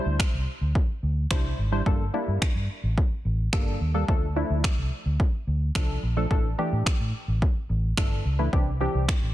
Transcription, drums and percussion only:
0.20 finger snap, kick
0.75 kick
1.31 finger snap, kick
1.86 kick
2.42 finger snap, kick
2.98 kick
3.53 finger snap, kick
4.08 kick
4.64 finger snap, kick
5.20 kick
5.75 finger snap, kick
6.31 kick
6.86 finger snap, kick
7.42 kick
7.97 finger snap, kick
8.53 kick
9.09 finger snap, kick

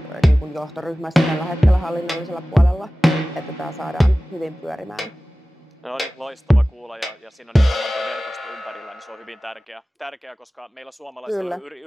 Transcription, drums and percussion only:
0.24 kick, closed hi-hat
1.16 snare, closed hi-hat
1.63 kick
2.09 closed hi-hat
2.57 kick
3.04 snare, closed hi-hat
4.00 kick, closed hi-hat
4.99 closed hi-hat
6.00 closed hi-hat
6.50 kick
7.03 closed hi-hat
7.55 kick, crash

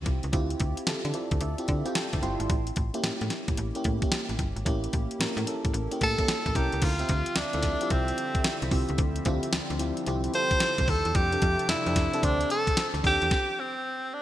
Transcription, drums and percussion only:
0.06 kick, closed hi-hat
0.23 closed hi-hat
0.33 kick, closed hi-hat
0.50 closed hi-hat
0.60 kick, closed hi-hat
0.77 closed hi-hat
0.87 snare, closed hi-hat
1.05 closed hi-hat
1.14 closed hi-hat
1.31 kick, closed hi-hat
1.41 closed hi-hat
1.58 closed hi-hat
1.68 kick, closed hi-hat
1.86 closed hi-hat
1.95 snare, closed hi-hat
2.13 kick, closed hi-hat
2.23 closed hi-hat
2.40 closed hi-hat
2.50 kick, closed hi-hat
2.67 closed hi-hat
2.76 kick, closed hi-hat
2.94 closed hi-hat
3.04 snare, closed hi-hat
3.21 closed hi-hat
3.30 snare, closed hi-hat
3.48 kick, closed hi-hat
3.57 closed hi-hat
3.75 closed hi-hat
3.84 kick, closed hi-hat
4.02 kick, closed hi-hat
4.12 snare, closed hi-hat
4.29 closed hi-hat
4.39 kick, closed hi-hat
4.57 closed hi-hat
4.66 kick, closed hi-hat
4.84 closed hi-hat
4.93 kick, closed hi-hat
5.11 closed hi-hat
5.21 snare, closed hi-hat
5.38 closed hi-hat
5.47 closed hi-hat
5.65 kick, closed hi-hat
5.74 closed hi-hat
5.92 closed hi-hat
6.01 kick, closed hi-hat
6.18 kick, closed hi-hat
6.28 snare, closed hi-hat
6.46 kick, closed hi-hat
6.55 kick, closed hi-hat
6.72 closed hi-hat
6.82 kick, closed hi-hat, crash
6.99 closed hi-hat
7.09 kick, closed hi-hat
7.26 closed hi-hat
7.36 snare, closed hi-hat
7.53 closed hi-hat
7.63 kick, snare, closed hi-hat
7.81 closed hi-hat
7.90 kick, closed hi-hat
8.08 closed hi-hat
8.18 closed hi-hat
8.35 kick, closed hi-hat
8.44 snare, closed hi-hat
8.62 closed hi-hat
8.71 kick, open hi-hat
8.89 closed hi-hat
8.98 kick, closed hi-hat
9.16 closed hi-hat
9.25 kick, closed hi-hat
9.43 closed hi-hat
9.53 snare, closed hi-hat
9.70 closed hi-hat
9.79 closed hi-hat
9.97 closed hi-hat
10.06 closed hi-hat
10.24 closed hi-hat
10.34 closed hi-hat
10.51 kick, closed hi-hat
10.60 snare, closed hi-hat
10.78 kick, closed hi-hat
10.88 kick, open hi-hat
11.05 closed hi-hat
11.15 kick, closed hi-hat
11.32 closed hi-hat
11.42 kick, closed hi-hat
11.59 closed hi-hat
11.69 snare, closed hi-hat
11.86 closed hi-hat
11.96 kick, snare, closed hi-hat
12.13 closed hi-hat
12.23 kick, closed hi-hat
12.41 closed hi-hat
12.50 closed hi-hat
12.67 kick, closed hi-hat
12.77 snare, closed hi-hat
12.94 closed hi-hat
13.04 kick, open hi-hat
13.22 closed hi-hat
13.31 kick, snare

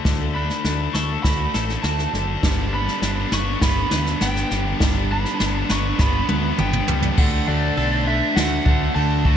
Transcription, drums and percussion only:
0.05 kick, snare
0.50 snare
0.65 snare
0.95 snare
1.24 kick, snare
1.54 snare
1.69 snare
1.84 snare
1.99 snare
2.14 snare
2.43 kick, snare
2.88 snare
3.02 snare
3.32 snare
3.61 kick, snare
3.91 snare
4.06 snare
4.21 snare
4.36 snare
4.51 snare
4.80 kick, snare
5.25 snare
5.40 snare
5.69 snare
5.99 kick, snare
6.29 high tom
6.58 mid tom
6.73 mid tom
6.88 floor tom
7.03 floor tom
7.17 kick, crash
7.77 open hi-hat
8.37 snare, open hi-hat
8.66 kick
8.95 open hi-hat
9.25 kick

